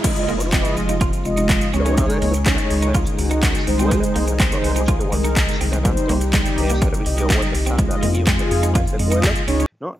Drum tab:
CC |x---------------|----------------|----------------|----------------|
HH |xx-xxx-xxx-xxx-x|xxoxxxoxxxoxxxox|xxoxxxoxxxoxxxox|xxoxxxoxxxoxxxox|
SH |xxxxxxxxxxxxxxxx|xxxxxxxxxxxxxxxx|xxxxxxxxxxxxxxxx|xxxxxxxxxxxxxxxx|
CP |----x-------x---|----x-------x---|----x-------x---|----x-------x---|
BD |o---o---o---o---|o---o---o---o---|o---o---o---o---|o---o---o---o---|

CC |----------------|
HH |xxoxxxoxxxoxxxox|
SH |xxxxxxxxxxxxxxxx|
CP |----x-------x---|
BD |o---o---o---o---|